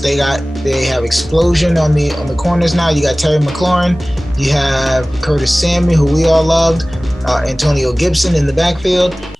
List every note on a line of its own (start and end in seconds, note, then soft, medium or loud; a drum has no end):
0.00 0.54 D2 loud
0.00 9.35 D3 medium
0.00 4.13 D4 medium
0.00 4.13 A4 medium
0.00 9.35 D5 medium
0.00 4.13 F5 medium
0.00 closed hi-hat medium
0.21 snare medium
0.21 closed hi-hat medium
0.31 open hi-hat medium
0.38 closed hi-hat medium
0.55 1.23 D2 loud
0.55 snare medium
0.55 closed hi-hat soft
0.73 snare loud
0.73 closed hi-hat medium
0.83 snare medium
0.90 closed hi-hat medium
1.07 closed hi-hat medium
1.17 snare medium
1.24 1.40 D2 loud
1.24 kick medium
1.24 open hi-hat medium
1.29 closed hi-hat medium
1.41 1.89 D2 loud
1.41 kick loud
1.41 closed hi-hat medium
1.52 snare medium
1.59 closed hi-hat medium
1.69 open hi-hat medium
1.76 snare medium
1.76 closed hi-hat medium
1.89 2.09 C#2 loud
1.89 closed hi-hat soft
2.10 2.78 D2 loud
2.10 snare loud
2.10 snare medium
2.10 closed hi-hat medium
2.27 kick medium
2.27 closed hi-hat medium
2.45 snare medium
2.45 closed hi-hat medium
2.62 closed hi-hat soft
2.67 closed hi-hat medium
2.72 snare medium
2.72 open hi-hat medium
2.79 3.30 D2 loud
2.79 closed hi-hat medium
2.96 closed hi-hat medium
3.07 snare medium
3.07 open hi-hat medium
3.14 closed hi-hat medium
3.31 closed hi-hat soft
3.41 snare medium
3.41 open hi-hat soft
3.48 3.82 D2 loud
3.48 snare loud
3.48 closed hi-hat medium
3.66 snare medium
3.66 closed hi-hat medium
3.83 4.16 D2 loud
3.83 closed hi-hat medium
4.00 kick medium
4.00 snare medium
4.00 open hi-hat medium
4.05 closed hi-hat medium
4.17 4.65 C2 loud
4.17 9.35 C4 medium
4.17 9.35 G4 medium
4.17 9.35 D#5 medium
4.17 kick loud
4.17 snare medium
4.17 closed hi-hat medium
4.34 closed hi-hat medium
4.45 snare medium
4.45 open hi-hat medium
4.52 closed hi-hat medium
4.65 4.85 B1 loud
4.65 closed hi-hat soft
4.79 snare medium
4.86 5.54 C2 loud
4.86 snare loud
4.86 closed hi-hat medium
5.03 kick medium
5.03 closed hi-hat medium
5.14 snare medium
5.21 closed hi-hat medium
5.38 snare medium
5.38 closed hi-hat soft
5.43 closed hi-hat medium
5.48 open hi-hat medium
5.55 6.06 C2 loud
5.55 closed hi-hat medium
5.72 snare medium
5.72 closed hi-hat medium
5.83 open hi-hat medium
5.90 closed hi-hat medium
6.07 6.75 C2 loud
6.07 snare medium
6.07 closed hi-hat soft
6.24 snare loud
6.24 closed hi-hat medium
6.34 snare medium
6.41 closed hi-hat medium
6.59 closed hi-hat medium
6.69 snare medium
6.76 6.92 C2 medium
6.76 kick medium
6.76 open hi-hat medium
6.81 closed hi-hat medium
6.93 7.61 C2 loud
6.93 kick loud
6.93 closed hi-hat medium
7.03 snare medium
7.10 closed hi-hat medium
7.21 open hi-hat medium
7.28 snare medium
7.28 closed hi-hat medium
7.45 closed hi-hat soft
7.62 8.30 C2 loud
7.62 snare loud
7.62 snare medium
7.62 closed hi-hat medium
7.79 kick medium
7.79 closed hi-hat medium
7.97 snare medium
7.97 closed hi-hat medium
8.14 closed hi-hat soft
8.19 closed hi-hat medium
8.24 snare medium
8.24 open hi-hat medium
8.31 8.82 C2 loud
8.31 closed hi-hat medium
8.48 closed hi-hat medium
8.59 snare medium
8.59 open hi-hat medium
8.65 closed hi-hat medium
8.83 9.33 G1 loud
8.83 closed hi-hat soft
8.93 snare medium
9.00 snare medium
9.00 closed hi-hat medium
9.12 snare medium
9.17 closed hi-hat medium
9.23 snare medium